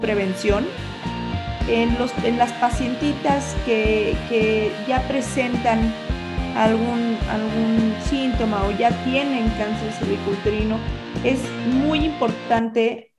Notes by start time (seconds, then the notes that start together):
Already playing: A#1 A#2 D3 F3 A#3 D4 F4 A#4 D5
0.20 A#2 D3 F3 A#3 D4 A#4, open hi-hat
0.47 F2 A#2 D3 F3 A#3 D4 A#4, kick, open hi-hat
0.75 G1 A#2 D3 F3 A#3 D4 A#4, open hi-hat
1.03 A#1 A#2 D3 F3 A#3 D4 A#4 A#5, snare
1.32 A#2 D3 F3 A#3 D4 A#4 F5, mid tom
1.47 floor tom
1.59 D#2 D#3 G3 A#3 D#4 G4 A#4 A#5, kick, open hi-hat, crash
1.88 D#2 D#3 G3 A#3 D#4 G4 G5, kick, open hi-hat
2.16 D#2 D#3 G3 A#3 D#4 G4, snare, open hi-hat
2.44 D#3 G3 A#3 D#4 G4 F5, open hi-hat
2.72 A#1 D#3 G3 A#3 D#4 G4 D#5, kick, open hi-hat
3.01 C2 D#3 G3 A#3 D#4 G4 D5, open hi-hat
3.29 D#2 D#3 G3 A#3 D#4 G4 D5, snare, open hi-hat
3.56 D#3 G3 A#3 D#4 G4 D5, kick, open hi-hat
3.85 D#2 D#3 G3 A#3 D#4 G4 A#4 D#5, kick, open hi-hat
4.13 D#2 D#3 G3 A#3 D#4 G4 D#5, kick, open hi-hat
4.41 D#2 D#3 G3 A#3 D#4 G4, snare, open hi-hat
4.69 D#3 G3 A#3 D#4 G4, open hi-hat
4.97 A#1 D#3 G3 A#3 D#4 G4, kick, open hi-hat
5.25 C2 D#3 G3 A#3 D#4 G4, open hi-hat
5.53 D#2 D#3 G3 A#3 D#4 G4 G5, snare, open hi-hat
5.81 D#3 G3 A#3 D#4 G4 D#5, kick, open hi-hat
6.08 F2 C3 F3 G#3 C4 F4 G#4 C5 G#5, kick, open hi-hat
6.36 F2 C3 F3 G#3 C4 F4 G#4 G5, kick, open hi-hat
6.64 F2 C3 F3 G#3 C4 F4 G#4, snare, open hi-hat
6.92 F2 C3 F3 G#3 C4 F4 G#4 F5, open hi-hat
7.21 C2 F2 C3 F3 G#3 C4 F4 G#4 D5, kick, open hi-hat
7.49 D2 F2 C3 F3 G#3 C4 F4 G#4 D#5, open hi-hat
7.77 F2 C3 F3 G#3 C4 F4 G#4, snare, open hi-hat
8.06 F2 C3 F3 G#3 C4 F4 G#4 F5, kick, open hi-hat
8.33 F2 C3 F3 G#3 C4 F4 G#4 C5, kick, open hi-hat
8.62 F2 C3 F3 G#3 C4 F4 G#4, kick, open hi-hat
8.89 F2 C3 F3 G#3 C4 F4 G#4, snare, open hi-hat
9.18 F2 C3 F3 G#3 C4 F4 G#4, open hi-hat
9.45 C2 F2 C3 F3 G#3 C4 F4 G#4, kick, open hi-hat
9.74 D2 F2 C3 F3 G#3 C4 F4 G#4, open hi-hat
10.02 F2 C3 F3 G#3 C4 F4 G#4, snare, open hi-hat
10.29 F2 C3 F3 G#3 C4 F4 G#4, snare
10.45 floor tom
10.59 A#1 A#2 F3 A#3 D4 F4 A#4 C5, kick, crash
10.72 G1
10.87 D4, kick, ride
11.15 A#1 F4, snare, ride
11.43 A#2 F3 A#3 D4 F4 A#4, ride
11.47 A#2
11.60 C5
11.71 A#1 D4 F5, ride
11.87 snare
12.00 C5, kick, ride
12.28 F4 C5, snare, ride
12.56 C5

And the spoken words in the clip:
prevención en, los, en las pacientitas que, ya presentan algún, algún síntoma o ya tienen cáncer cervicouterino, es muy importante